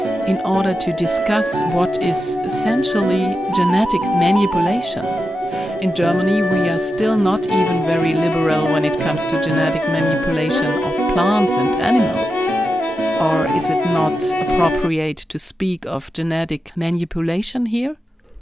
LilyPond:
<<
  \new Staff \with { instrumentName = "Flute" } { \time 9/8 \key d \major \tempo 4. = 121 e''8 e''8 fis''8 g''16. g''32 fis''8 e''8 e''4 cis''8 | a''8 fis''8 e''8 fis''8 r8 fis''16. g''32 fis''8 d''8 d''8 | e''8 fis''8 g''8 b''8 a''8 b''8 g''4 b''8 | a''8 fis''8 e''8 fis''8 e''8 fis''8 fis''8 e''8 e''8 |
d''2.~ d''8 r4 | a''8 fis''8 e''8 fis''8 e''8 fis''8 fis''8 d''8 d''8 | e''8 e''8 cis''8 cis''8 e''8 d''8 cis''4 b'8 | d''8 d''8 e''8 fis''8 d''8 fis''8 fis''8 g''8 fis''8 |
e''8 e''8 fis''8 g''8 fis''8 e''8 e''4 cis''8 | a''8 fis''8 e''8 fis''8 r8 fis''8 fis''8 d''8 d''8 | }
  \new Staff \with { instrumentName = "Fiddle" } { \time 9/8 \key d \major r1 r8 | r1 r8 | r1 r8 | r1 r8 |
r1 r8 | a'8 fis'8 e'8 fis'8 e'8 fis'8 fis'8 d'8 d'8 | e'8 e'8 cis'8 cis'8 e'8 d'8 cis'4 b8 | d'4 e'8 fis'4 fis'8 fis'4 fis'8 |
e'8 e'8 fis'8 g'16. g'32 fis'8 e'8 e'4 cis'8 | a'16. g'32 fis'8 e'8 fis'8 r8 fis'8 fis'8 d'8 d'8 | }
  \new Staff \with { instrumentName = "Steel-string acoustic guitar" } { \time 9/8 \key d \major <a, a cis' e' a'>8 <a cis' e' a'>16 <cis' e' a'>8 <cis' e' a'>16 <a, a cis' e' a'>8 <a cis' e' a'>16 <cis' e' a'>8 <cis' e' a'>16 <a, a cis' e' a'>8 <a cis' e' a'>16 <cis' e' a'>8 <cis' e' a'>16 | <d, a, d a d' fis'>8 <d a d' fis'>16 <d a d' fis'>8 <d a d' fis'>16 <d, a, d a d' fis'>8 <d a d' fis'>16 <d a d' fis'>8 <d a d' fis'>16 <d, a, d a d' fis'>8 <d a d' fis'>16 <d a d' fis'>8 <d a d' fis'>16 | <g b d' g'>8 <g b d' g'>16 <b d' g'>8 <b d' g'>16 <g b d' g'>8 <g b d' g'>16 <b d' g'>8 <b d' g'>16 <g b d' g'>8 <g b d' g'>16 <b d' g'>8 <b d' g'>16 | <a, e g cis' g'>8 <e g cis' g'>16 <g cis' g'>8 <g cis' g'>16 <a, e g cis' g'>8 <e g cis' g'>16 <g cis' g'>8 <g cis' g'>16 <a, e g cis' g'>8 <e g cis' g'>16 <g cis' g'>8 <g cis' g'>16 |
<d, a, d a d' fis'>8 <d a d' fis'>16 <d a d' fis'>8 <d a d' fis'>16 <d, a, d a d' fis'>8 <d a d' fis'>16 <d a d' fis'>8 <d a d' fis'>16 <d, a, d a d' fis'>8 <d a d' fis'>16 <d a d' fis'>8 <d a d' fis'>16 | <d, a, d a d' fis'>8 <d a d' fis'>16 <d a d' fis'>8 <d a d' fis'>16 <d, a, d a d' fis'>8 <d a d' fis'>16 <d a d' fis'>8 <d a d' fis'>16 <d, a, d a d' fis'>8 <d a d' fis'>16 <d a d' fis'>8 <d a d' fis'>16 | <cis e a cis' e'>8 <e a cis' e'>16 <a cis' e'>8 <a cis' e'>16 <cis e a cis' e'>8 <e a cis' e'>16 <a cis' e'>8 <a cis' e'>16 <cis e a cis' e'>8 <e a cis' e'>16 <a cis' e'>8 <a cis' e'>16 | <b d' fis' b'>8 <b d' fis' b'>16 <d' fis' b'>8 <d' fis' b'>16 <b d' fis' b'>8 <b d' fis' b'>16 <d' fis' b'>8 <d' fis' b'>16 <b d' fis' b'>8 <b d' fis' b'>16 <d' fis' b'>8 <d' fis' b'>16 |
<a, a cis' e' a'>8 <a cis' e' a'>16 <cis' e' a'>8 <cis' e' a'>16 <a, a cis' e' a'>8 <a cis' e' a'>16 <cis' e' a'>8 <cis' e' a'>16 <a, a cis' e' a'>8 <a cis' e' a'>16 <cis' e' a'>8 <cis' e' a'>16 | <d, a, d a d' fis'>8 <d a d' fis'>16 <d a d' fis'>8 <d a d' fis'>16 <d, a, d a d' fis'>8 <d a d' fis'>16 <d a d' fis'>8 <d a d' fis'>16 <d, a, d a d' fis'>8 <d a d' fis'>16 <d a d' fis'>8 r16 | }
>>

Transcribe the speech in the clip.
in order to discuss what is essentially genetic manipulation. In Germany, we are still not even very liberal when it comes to genetic manipulation of plants and animals. Or is it not appropriate to speak of genetic manipulation here?